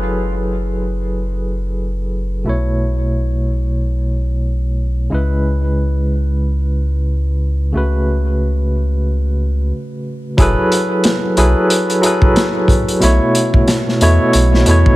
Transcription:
Already playing: sub bass F#1, tine electric piano F#3 E4 G#4 A4 B4
2.44 sub bass B1, tine electric piano B2 A3 E4
2.49 tine electric piano C#5
5.10 sub bass C#2, tine electric piano C#3 G#3 E4
5.14 tine electric piano B4
7.72 sub bass C#2, tine electric piano C#3 A3 F#4
7.77 tine electric piano B4
10.37 sub bass F#1, tine electric piano F#3 E4 G#4 A4, kick, closed hi-hat
10.42 tine electric piano B4
10.72 closed hi-hat
11.04 snare, closed hi-hat
11.37 sub bass B1, tine electric piano F#3 E4 G#4 A4 B4, closed hi-hat
11.70 closed hi-hat
11.90 closed hi-hat
12.02 tine electric piano F#3 E4 G#4 A4, closed hi-hat
12.06 tine electric piano B4
12.22 kick
12.36 snare, closed hi-hat
12.68 kick, closed hi-hat
12.88 closed hi-hat
13.00 sub bass B1, tine electric piano B2 A3 E4, closed hi-hat
13.04 tine electric piano C#5
13.35 closed hi-hat
13.54 kick
13.68 snare, closed hi-hat
13.89 snare
14.01 sub bass E2, tine electric piano B2 A3 E4 C#5, closed hi-hat
14.33 sub bass B1, closed hi-hat
14.54 snare
14.66 sub bass E2, tine electric piano B2 A3 E4, closed hi-hat
14.71 tine electric piano C#5
14.86 kick

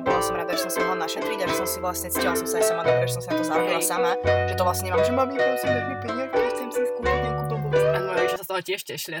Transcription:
0.06 upright bass A1, ukulele E4 G4 A4 C5
0.10 resonator guitar played with a steel bar G4 D5
0.52 resonator guitar played with a steel bar E4 C5
0.76 ukulele E4 G4 A4 C5, resonator guitar played with a steel bar E4
0.80 resonator guitar played with a steel bar C5
1.16 ukulele E4 G4 A4
1.21 resonator guitar played with a steel bar D4 B4
1.45 upright bass E2, ukulele E4 G4 A4 C5, resonator guitar played with a steel bar E4
1.49 resonator guitar played with a steel bar C5
2.15 resonator guitar played with a steel bar C4, ukulele E4 G4 A4 C5
2.19 resonator guitar played with a steel bar A4
2.57 ukulele E4 G4 A4, resonator guitar played with a steel bar G4 E5
2.84 upright bass B1, ukulele F#4 B4 D#5 F#5, resonator guitar played with a steel bar F#4
2.88 resonator guitar played with a steel bar D#5
3.30 resonator guitar played with a steel bar D#4 B4
3.54 ukulele F#4 B4 D#5 F#5
3.96 ukulele F#4 B4 F#5
4.23 upright bass F#2, ukulele F#4 B4 D#5 F#5, resonator guitar played with a steel bar F#4
4.27 resonator guitar played with a steel bar D#5
4.93 ukulele F#4 B4 F#5
4.98 resonator guitar played with a steel bar B4 D#5
5.09 resonator guitar played with a steel bar E5
5.35 ukulele F#4 B4 F#5, resonator guitar played with a steel bar F#4
5.39 resonator guitar played with a steel bar D#5
5.63 upright bass G1, ukulele F#4 D5, resonator guitar played with a steel bar F#4 D#5
5.78 resonator guitar played with a steel bar D5
6.08 resonator guitar played with a steel bar E4 C5
6.33 resonator guitar played with a steel bar D4 B4, ukulele F#4 G4 B4 D5
6.74 ukulele F#4 B4 D5
7.02 upright bass D2, ukulele F#4 B4 D5, resonator guitar played with a steel bar F#4 D5
7.58 resonator guitar played with a steel bar C5
7.71 ukulele G4 B4 D5
7.76 resonator guitar played with a steel bar G4 E5
8.13 ukulele F#4 B4 D5, resonator guitar played with a steel bar F#4
8.17 resonator guitar played with a steel bar D5

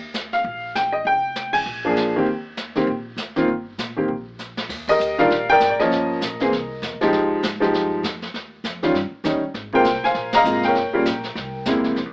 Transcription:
Already playing: upright bass D#2
0.14 snare, hi-hat pedal
0.33 upright piano F5, snare
0.44 upright bass A#1, brush sweep, kick
0.75 upright piano G5, snare, hi-hat pedal
0.92 upright piano D#5
1.05 upright bass F1, upright piano G5, brush sweep, kick
1.35 snare, hi-hat pedal
1.53 upright piano G#5, kick, ride
1.66 upright bass A#1, brush sweep
1.85 upright piano F3 A#3 D4 G#4
1.96 snare, hi-hat pedal
2.16 upright piano D#3 A#3 C4 G4
2.26 upright bass D#2, brush sweep, kick
2.57 snare, hi-hat pedal
2.75 upright piano D#3 A#3 C4 G4, snare
2.87 upright bass A#1, brush sweep, kick
3.17 upright bass D2, snare, hi-hat pedal
3.36 upright piano D#3 A#3 C4 F4, snare
3.48 upright bass G1, brush sweep, kick
3.78 upright bass A#2, snare, hi-hat pedal
3.96 upright piano D#3 A#3 C4 G4
4.08 upright bass A#1, brush sweep, kick
4.39 snare, hi-hat pedal
4.57 snare
4.69 upright bass D#2, brush sweep, kick, snare, crash
4.88 upright piano G4 A#4 D#5, kick, crash
5.00 upright bass D2, hi-hat pedal
5.18 upright piano D#3 G3 D4 F4 A#4 D5 F5, snare
5.30 upright bass A#1, brush sweep, kick, snare
5.50 upright piano A#4 D5 G5
5.60 upright bass G#1, kick, snare, hi-hat pedal
5.70 upright piano D5
5.78 upright piano F3 A#3 C#4 A#4 D#5, muted upright bass stroke, snare
5.91 upright bass G1, brush sweep, kick, snare
6.21 upright bass A#1, kick, snare, hi-hat pedal
6.40 upright piano E3 A#3 C4 G#4, snare
6.52 upright bass C2, brush sweep, kick, snare
6.82 upright bass E2, kick, snare, hi-hat pedal
6.92 upright bass C2
7.01 upright bass A#1, upright piano F3 G#3 D#4 G4, snare
7.13 upright bass F2, brush sweep, kick, snare
7.43 upright bass G#2, kick, snare, hi-hat pedal
7.60 upright piano F3 G#3 D#4 G4, snare
7.73 upright bass G2, brush sweep, kick, snare
8.03 upright bass F2, kick, snare, hi-hat pedal
8.22 snare
8.34 upright bass D#2, brush sweep, kick, snare
8.64 upright bass F2, kick, snare, hi-hat pedal
8.82 upright piano D#3 G3 C#4 F4, snare
8.94 upright bass G2, brush sweep, snare
9.11 muted upright bass stroke
9.24 upright bass D#2, upright piano D#3 G3 C#4 D#4, snare, hi-hat pedal
9.42 muted upright bass stroke
9.54 upright bass G#1, brush sweep, kick, snare
9.73 upright piano C3 G#3 A#3 F4 A#4 C5 G5, kick
9.84 upright bass C2, kick, snare, hi-hat pedal
9.94 snare
10.03 upright piano C5 F5 G#5, muted upright bass stroke, snare
10.14 upright bass A#1, brush sweep, kick, snare
10.32 upright piano D#5 F5 A#5, snare, ride
10.44 upright bass G#1, upright piano C3 G#3 A#3 F4, hi-hat pedal
10.63 upright piano G5, snare
10.67 upright piano A#4 C#5
10.75 upright bass G1, brush sweep, kick, snare
10.93 upright piano C#3 G3 A#3 F4, muted upright bass stroke
11.05 upright bass A#1, kick, snare, hi-hat pedal
11.23 snare
11.35 upright bass C2, brush sweep, kick, snare
11.65 upright bass E2, upright piano C3 G#3 A#3 E4, snare, hi-hat pedal
11.84 snare
11.96 upright bass F2, brush sweep, kick, snare
12.05 upright bass D#2

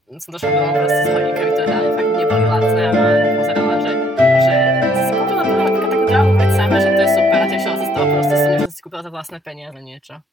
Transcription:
0.42 nylon-string guitar D3, charango A4 D5 F5, pan flute F5
0.59 charango D5 F5
0.74 charango A4 D5 F5, pan flute D5
0.78 pan flute C5
0.88 pan flute D5, charango D5 F5
1.04 nylon-string guitar A3 D4 F4, charango A4 D5 F5, pan flute C5
1.20 charango D5 F5
1.30 pan flute C5
1.36 charango A4 D5 F5, pan flute A4
1.51 charango D5 F5
1.66 nylon-string guitar A3 D4 F4, charango A4 D5 F5, pan flute A4
1.82 charango D5 F5
1.98 charango A4 D5 F5, pan flute A4
2.14 charango D5 F5
2.29 nylon-string guitar A2, charango A4 D5 F5
2.45 charango D5 F5
2.61 charango A4 D5 F5, pan flute C5
2.76 charango D5 F5
2.92 nylon-string guitar A3 D4 F4, charango A4 D5 F5, pan flute D5
3.08 charango D5 F5
3.24 charango A4 D5 F5, pan flute F5
3.39 charango D5 F5
3.55 nylon-string guitar A3 D4 F4, charango A4 D5 F5
3.71 charango D5 F5
3.87 charango A4 D5 F5
4.02 charango D5 F5
4.17 nylon-string guitar C3, charango E4 G4 C5 E5 G5, pan flute E5
4.34 charango E4 C5 G5
4.50 charango E4 C5 E5 G5, pan flute D5
4.66 charango E4 C5 G5
4.73 pan flute D5
4.82 nylon-string guitar G3 C4 E4, charango E4 G4 C5 E5 G5, pan flute C5
4.96 charango E4 C5 G5
5.12 charango E4 G4 C5 E5 G5, pan flute A4
5.27 charango E4 C5 G5
5.43 nylon-string guitar G3 C4 E4, charango E4 G4 C5 E5 G5, pan flute A4
5.59 charango E4 C5 G5
5.74 charango E4 C5 E5 G5, pan flute G#4
5.87 pan flute A4
5.91 charango E4 C5 G5
6.07 nylon-string guitar G2, charango E4 G4 C5 E5 G5
6.23 charango E4 C5 G5
6.39 charango E4 G4 C5 E5 G5, pan flute C5
6.54 charango E4 C5 G5
6.70 nylon-string guitar G3 C4 E4, charango E4 G4 C5 E5 G5, pan flute D5
6.86 charango E4 C5 G5
7.02 charango E4 C5 E5 G5, pan flute E5
7.18 charango E4 C5 G5
7.33 nylon-string guitar G3 C4 E4, charango E4 G4 C5 E5 G5
7.50 charango E4 C5 G5
7.65 charango E4 G4 C5 E5 G5
7.81 charango E4 C5 G5
7.96 nylon-string guitar D3, charango A4 D5 F5, pan flute F5
8.14 charango D5 F5
8.30 charango A4 D5 F5, pan flute D5
8.45 charango D5 F5
8.58 nylon-string guitar A3 D4 F4, charango A4 D5 F5, pan flute C5

